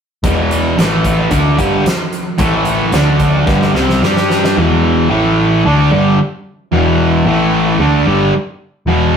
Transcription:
0.23 E1 E2 B2 E3, kick, closed hi-hat
0.51 closed hi-hat
0.77 A1 A2 E3 A3, snare, closed hi-hat
1.04 kick, closed hi-hat
1.31 D2 D3 A3 D4, kick, closed hi-hat
1.57 G1 G2 D3 G3, kick, closed hi-hat
1.86 snare, closed hi-hat
2.13 closed hi-hat
2.38 A1 A2 E3 A3, kick, closed hi-hat
2.65 closed hi-hat
2.92 D2 D3 A3 D4, snare, closed hi-hat
3.19 kick, closed hi-hat
3.46 G1 G2 D3 G3, kick, snare
3.62 snare
3.73 C2 C3 G3 C4, snare
3.89 snare
4.02 G2 G3 D4 G4, snare
4.16 snare
4.30 snare
4.44 snare
4.57 E1 E2 B2 E3
5.09 A1 A2 E3 A3
5.65 D2 D3 A3 D4
5.90 G1 G2 D3 G3
6.72 E1 E2 B2 E3
7.26 A1 A2 E3 A3
7.79 D2 D3 A3 D4
8.06 G1 G2 D3 G3
8.86 E1 E2 B2 E3

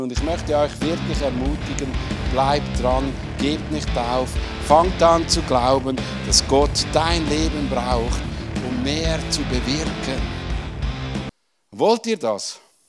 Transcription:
0.17 D1 D2 A2, kick, open hi-hat
0.33 D1 D2 A2
0.49 open hi-hat
0.81 C2 C3 G3 C4, snare, open hi-hat
1.13 D1 D2 A2, kick, open hi-hat
1.29 D1 D2 A2
1.45 D1 D2 A2, kick, open hi-hat
1.61 G1 G2 D3
1.77 D1 D2 A2, open hi-hat
1.93 F1 F2 C3 F3, kick, snare
2.10 snare, open hi-hat
2.26 C2 C3 G3 C4, kick
2.43 open hi-hat
2.75 kick, open hi-hat
2.90 G1 G2 D3, kick
3.07 D1 D2 A2, open hi-hat
3.24 D1 D2 A2
3.39 D1 D2 A2, snare, open hi-hat
3.55 D1 D2 A2, snare
3.71 open hi-hat
3.87 A1 A2 E3 A3, kick
4.04 open hi-hat
4.19 D1 D2 A2
4.35 D1 D2 A2 D3, kick, open hi-hat
4.54 snare
4.68 D1 D2 A2, snare, open hi-hat
4.84 F1 F2 C3 F3, kick
5.01 open hi-hat
5.33 D1 D2 A2, kick, open hi-hat
5.49 D1 D2 A2
5.66 open hi-hat
5.97 C2 C3 G3 C4, snare, open hi-hat
6.30 D1 D2 A2, kick, open hi-hat
6.47 D1 D2 A2
6.62 D1 D2 A2, kick, open hi-hat
6.78 G1 G2 D3
6.94 D1 D2 A2, open hi-hat
7.11 F1 F2 C3 F3, kick, snare
7.27 snare, open hi-hat
7.42 C2 C3 G3 C4, kick
7.59 open hi-hat
7.91 kick, open hi-hat
8.08 G1 G2 D3, kick
8.24 D1 D2 A2, open hi-hat
8.40 D1 D2 A2
8.55 D1 D2 A2, snare, open hi-hat
8.72 D1 D2 A2, snare
8.89 open hi-hat
9.04 A1 A2 E3, kick
9.21 A1 A2 E3, open hi-hat
9.37 G#1 G#2 D#3
9.53 D1 D2 A2 D3, kick, open hi-hat
9.71 snare
9.86 A1 A2 E3 A3, snare, open hi-hat
10.18 F1 F2 C3 F3, kick, open hi-hat
10.50 D1 D2 A2, kick, open hi-hat
10.67 D1 D2 A2
10.83 C2 C3 G3 C4, kick, open hi-hat
11.14 snare, open hi-hat

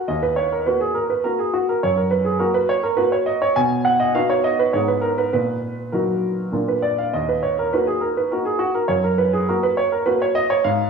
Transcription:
0.08 D#2 D#5
0.22 B4
0.36 C#5
0.52 A#4
0.66 A#3 F#4 B4
0.81 G#4
0.95 A#4
1.10 B4
1.24 A#3 F#4 A#4
1.39 G#4
1.54 F#4
1.69 A#4
1.83 F#2 C#5
1.97 A#4
2.11 B4
2.25 G#4
2.39 A#3 F#4 A#4
2.55 B4
2.69 C#5
2.83 A#4
2.97 A#3 F#4 B4
3.12 C#5
3.26 D#5
3.42 C#5
3.56 B2 G#5
3.85 F#5
4.00 D#5
4.15 B3 D#4 F#4 F5
4.29 C#5
4.44 D#5
4.59 B4
4.73 G#2 B3 D#4 G#4 C#5
4.88 B4
5.01 A#4
5.18 B4
5.33 A#2 B4
5.93 F#3 D#4 F#4 A#4
6.52 A#2 A#3 D4 F4
6.68 B4
6.82 D5
6.98 F5
7.13 D#2 D#5
7.29 B4
7.43 C#5
7.59 A#4
7.73 A#3 D#4 F#4 B4
7.87 G#4
8.01 A#4
8.17 B4
8.31 A#3 D#4 F#4 A#4
8.45 G#4
8.59 F#4
8.75 A#4
8.88 F#2 C#5
9.04 A#4
9.18 B4
9.33 G#4
9.49 A#3 F#4 A#4
9.63 B4
9.77 C#5
9.92 A#4
10.06 A#3 F#4 B4
10.22 C#5
10.35 D#5
10.50 C#5
10.64 G#2 F5

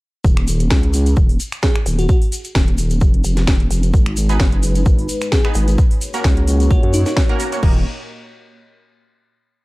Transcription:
0.24 D#1, kick, shaker
0.37 finger snap, closed hi-hat
0.48 open hi-hat, shaker
0.60 closed hi-hat, shaker
0.70 C#2, kick, snare, shaker
0.83 closed hi-hat
0.93 open hi-hat, shaker
1.06 closed hi-hat, shaker
1.16 D#1, kick, shaker
1.29 open hi-hat
1.40 open hi-hat, shaker
1.52 finger snap, closed hi-hat, shaker
1.63 G#4, kick, snare, shaker
1.76 finger snap, closed hi-hat
1.86 D#1, open hi-hat, shaker
1.99 F#4, closed hi-hat, shaker
2.09 F#4, kick, shaker
2.22 open hi-hat
2.32 open hi-hat, shaker
2.45 closed hi-hat, shaker
2.55 D#1, kick, snare, shaker
2.68 closed hi-hat
2.78 open hi-hat, shaker
2.90 closed hi-hat, shaker
3.01 F1, kick, shaker
3.14 closed hi-hat
3.24 F1, open hi-hat, shaker
3.37 snare, closed hi-hat, shaker
3.47 D#1, finger snap, kick, snare, shaker
3.60 closed hi-hat
3.71 F1, open hi-hat, shaker
3.83 closed hi-hat, shaker
3.94 G#1 G#3 D#4 B4, kick, shaker
4.06 finger snap, closed hi-hat
4.17 open hi-hat, shaker
4.29 B3 D#4 G#4 B4, closed hi-hat, shaker
4.40 F#1, kick, snare, shaker
4.52 closed hi-hat
4.63 open hi-hat, shaker
4.75 closed hi-hat, shaker
4.86 G#1, kick, shaker
4.99 open hi-hat
5.09 open hi-hat, shaker
5.21 finger snap, closed hi-hat, shaker
5.32 G#4, kick, snare, shaker
5.45 B3 D#4 G#4 B4, finger snap, closed hi-hat
5.54 G#1, open hi-hat, shaker
5.68 closed hi-hat, shaker
5.78 A#3 F#4 C#5, kick, shaker
5.91 open hi-hat
6.01 open hi-hat, shaker
6.14 A#3 C#4 F#4 A#4, closed hi-hat, shaker
6.24 C#2, kick, snare, shaker
6.37 closed hi-hat
6.48 open hi-hat, shaker
6.60 closed hi-hat, shaker
6.71 A#1 F#4, kick, shaker
6.83 F#2, closed hi-hat
6.93 D#4, open hi-hat, shaker
7.06 D#4, snare, closed hi-hat, shaker
7.17 finger snap, kick, snare, shaker
7.29 A#3 C#4 F#4 A#4, closed hi-hat
7.40 A#3 C#4 F#4 A#4, open hi-hat, shaker
7.52 A#3 C#4 F#4 C#5, closed hi-hat, shaker
7.63 D#1 A#3 D#4 G4 A#4, kick, crash

